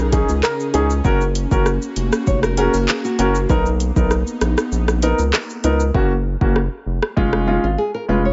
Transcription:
Already playing: B1 C#3 C#4 D#4 G#4
0.12 C#4 D#4 G#4, kick, closed hi-hat, shaker
0.29 C#2, shaker
0.43 A#4, cross-stick, clap, shaker
0.60 shaker
0.74 C#2 C#4 D#4 G#4, closed hi-hat, shaker
0.90 shaker
1.04 F#1 A#3 C#4 F#4 A#4, kick, shaker
1.21 shaker
1.35 closed hi-hat, shaker
1.51 F#1 C#4 F#4 A#4, kick, shaker
1.66 cross-stick, shaker
1.82 shaker
1.96 F1, closed hi-hat, shaker
2.12 cross-stick, shaker
2.27 F1 C#5, kick, shaker
2.43 A#4, cross-stick, shaker
2.57 C#4 F#4 G#4 A#4, closed hi-hat, shaker
2.74 F#1 A#4, shaker
2.88 G#4, clap, shaker
3.05 F#4, shaker
3.19 F#1 C#4 F#4 A#4, closed hi-hat, shaker
3.35 shaker
3.49 B1 B3 D#4 A#4, kick, shaker
3.66 shaker
3.80 closed hi-hat, shaker
3.96 B1 B3 D#4 A#4, kick, shaker
4.11 cross-stick, shaker
4.27 shaker
4.41 A#1, cross-stick, closed hi-hat, shaker
4.58 cross-stick, shaker
4.72 A#1, shaker
4.88 cross-stick, shaker
5.02 B3 D#4 A#4, closed hi-hat, shaker
5.19 C#2, shaker
5.33 cross-stick, clap, shaker
5.50 shaker
5.64 C#2 B3 D#4 A#4, closed hi-hat, shaker
5.80 shaker
5.94 F#1 A#3 C#4 F#4, kick
6.41 F#1 A#3 C#4 F#4, kick
6.56 cross-stick
6.86 F1
7.03 cross-stick
7.17 F1 G#3 C#4 F4, kick
7.33 cross-stick
7.47 G#3 C#4 D#4 F4
7.64 G#1 F4
7.78 G#4
7.94 A#4
8.08 F1 G#3 C#4 F4 B4
8.25 C#5

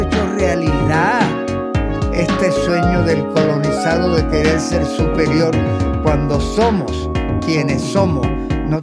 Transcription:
Already playing: C#5 F#5 D#6
0.00 D#5
0.12 D#2 A#3 C#4 D#4 F#4, snare, closed hi-hat
0.39 D#2 A#3 C#4 D#4 F#4 C#5, closed hi-hat, cowbell
0.67 A#3 C#4 D#4 F#4 A#4, kick, closed hi-hat
0.80 D#2, mid tom
0.93 D#2 A#3 C#4 D#4 F#4 A#4, closed hi-hat
1.20 D#2 A#3 C#4 D#4 F#4 C#5, snare, closed hi-hat, mid tom
1.48 F#1 A#3 C#4 D#4 F#4, closed hi-hat
1.74 G#1 G#3 C#4 D#4 G#4 C#5 G#5 D#6, kick, closed hi-hat
1.88 G#1 C#5
2.02 G#3 C#4 D#4 G#4, kick, closed hi-hat
2.15 G#1 D#5
2.28 G#1 G#3 C#4 D#4 G#4 C#5, snare, closed hi-hat
2.55 G#1 G#3 C#4 D#4 F4 C#5, closed hi-hat, cowbell
2.69 F5
2.83 G#3 C#4 D#4 G#4 A#4, kick, closed hi-hat
2.96 G#1, mid tom
3.09 G#1 G#3 C#4 D#4 G#4 A#4, closed hi-hat
3.37 G#1 G#3 C#4 D#4 G#4 C#5 D#5, snare, closed hi-hat, mid tom
3.64 C#2 G#3 C#4 D#4 G#4 A#4, closed hi-hat
3.77 F#5
3.91 D#2 A#3 C#4 D#4 F#4 C#5 F#5, closed hi-hat
4.04 D#2 C#5
4.18 A#3 C#4 D#4 F4, kick, closed hi-hat
4.31 D#2 D#5
4.44 D#2 A#3 C#4 D#4 F4, snare, closed hi-hat
4.72 D#2 A#3 C#4 D#4 G#4 C#5, closed hi-hat
4.99 A#3 C#4 D#4 F#4 A#4, kick, closed hi-hat, high tom
5.12 D#2, high tom
5.26 D#2 A#3 C#4 D#4 F4 A#4, closed hi-hat, mid tom
5.39 mid tom
5.53 D#2 A#3 C#4 D#4 F#4 C#5, closed hi-hat, mid tom
5.66 mid tom
5.80 C#2 A#3 C#4 D#4 F4, closed hi-hat, floor tom
5.94 floor tom
6.07 D#2 A#3 C#4 D#4 F#4 D#5 C#6, kick, closed hi-hat
6.34 D#2 A#3 C#4 D#4 G#4, kick, closed hi-hat
6.61 D#2 A#3 C#4 D#4 F#4, snare, closed hi-hat
6.88 D#2 A#3 C#4 D#4 F#4, closed hi-hat
7.02 D#2
7.15 A#3 C#4 D#4 F#4, kick, closed hi-hat
7.29 D#2, mid tom
7.42 A#3 C#4 D#4 F#4, closed hi-hat
7.56 D#3
7.69 D#2 A#3 C#4 D#4 F4, closed hi-hat, high tom
7.83 mid tom
7.96 D#2 A#3 C#4 D#4 F#4, closed hi-hat, mid tom
8.10 floor tom
8.23 D#2 A#3 C#4 D#4 F#4, kick, closed hi-hat
8.50 D#2 A#3 C#4 D#4 F#4, kick, closed hi-hat
8.64 D#2

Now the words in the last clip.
hecho realidad. Este sueño del colonizado de querer ser superior cuando somos quienes somos. No